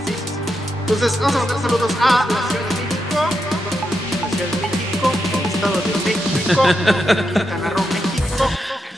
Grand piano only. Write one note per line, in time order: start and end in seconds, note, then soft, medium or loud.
0.07 0.12 A#4 loud
0.18 0.22 D4 medium
0.27 0.33 D4 medium
0.38 0.43 D4 medium
0.47 0.53 A4 medium
0.58 0.63 D4 medium
0.79 0.83 D4 medium
0.88 0.93 D4 medium
0.99 1.04 D4 medium
1.08 1.14 A4 medium
1.19 1.24 D4 medium
1.29 1.34 D4 medium
1.39 1.44 C5 medium
1.49 1.54 D4 medium
1.60 1.64 D4 medium
1.69 1.75 D5 medium
1.80 1.85 G4 medium
2.00 2.05 G4 medium
2.10 2.15 C5 medium
2.20 2.25 G4 medium
2.41 2.46 G4 medium
2.50 2.56 D5 medium
2.61 2.66 G4 medium
2.70 2.76 G4 medium
2.81 2.86 G4 medium
2.91 2.96 C5 medium
3.02 3.06 G4 medium
3.22 3.27 G4 medium
3.31 3.37 D5 loud
3.42 3.47 G4 medium
3.52 3.57 G4 medium
3.62 3.67 G4 medium
3.72 3.77 C5 medium
3.83 3.87 G4 medium
4.03 4.08 G4 medium
4.12 4.18 D5 medium
4.23 4.28 G4 medium
4.33 4.38 G4 medium
4.43 4.48 G4 medium
4.53 4.58 C5 medium
4.64 4.68 G4 medium
4.84 4.89 G4 medium
4.93 4.99 D5 loud
5.04 5.09 G4 medium
5.14 5.19 G4 medium
5.24 5.29 G4 medium
5.34 5.39 D5 loud
5.45 5.50 G4 medium
5.54 5.60 G4 medium
5.74 5.80 D5 loud
5.85 5.90 G4 medium
5.95 6.00 G4 medium
6.06 6.10 G4 medium
6.15 6.20 D5 loud
6.26 6.31 G4 medium
6.35 6.41 G4 medium
6.46 6.51 G4 medium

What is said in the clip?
Sí, sí, sí. Entonces, vamos a mandar saludos a la Ciudad de México, a todos los que nos escuchan en la Ciudad de México, el Estado de México, Quintana Roo, México.